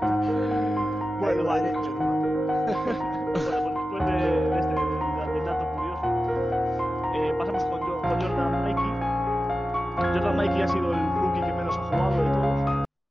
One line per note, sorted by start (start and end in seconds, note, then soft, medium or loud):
0.02 1.98 G#2 soft
0.02 0.43 F#5 soft
0.28 0.68 A#4 soft
0.36 0.89 C4 soft
0.51 0.92 F#5 soft
0.77 1.17 C6 soft
1.01 1.41 A#5 soft
1.26 1.66 A#4 soft
1.50 1.91 F#5 soft
1.75 2.16 C6 soft
1.99 2.54 D#3 soft
1.99 2.41 F#5 soft
2.23 2.66 A#4 soft
2.34 2.89 C4 soft
2.49 2.91 F#5 soft
2.75 3.17 C6 soft
3.00 3.42 A#5 soft
3.27 3.67 A#4 soft
3.52 3.92 F#5 soft
3.76 4.01 C6 soft
4.00 5.98 D#2 soft
4.00 4.40 F#5 soft
4.23 4.65 A#4 soft
4.34 4.88 C4 soft
4.52 4.92 F#5 soft
4.77 5.17 C6 medium
5.01 5.42 A#5 soft
5.28 5.68 A#4 soft
5.51 5.92 F#5 soft
5.78 6.18 C6 soft
6.03 6.58 A#2 soft
6.03 6.44 F#5 soft
6.28 6.70 A#4 soft
6.37 6.92 C4 soft
6.52 6.94 F#5 soft
6.79 7.21 C6 soft
7.04 7.45 A#5 soft
7.28 7.69 A#4 soft
7.54 7.94 F#5 soft
7.82 8.05 C6 soft
8.03 9.92 A#1 soft
8.03 8.43 F5 soft
8.29 8.68 G#4 soft
8.36 8.88 C#4 soft
8.53 8.92 F5 soft
8.77 9.16 C#6 medium
9.01 9.40 G#5 soft
9.26 9.64 G#4 soft
9.49 9.87 F5 soft
9.74 9.96 C#6 soft
9.97 10.49 F2 soft
9.97 10.36 F5 soft
9.97 10.68 C#6 soft
10.01 11.90 F6 soft
10.01 11.92 G#6 soft
10.20 10.59 G#4 soft
10.31 10.81 C#4 soft
10.47 10.85 F5 soft
10.69 11.08 C#6 soft
10.93 11.32 G#5 medium
11.16 11.56 G#4 soft
11.43 11.82 F5 soft
11.69 11.93 C#6 soft
11.92 12.85 C#2 medium
11.92 12.32 F5 soft
12.18 12.57 G#4 soft
12.26 12.78 C#4 soft
12.43 12.81 F5 soft
12.67 12.85 D#6 medium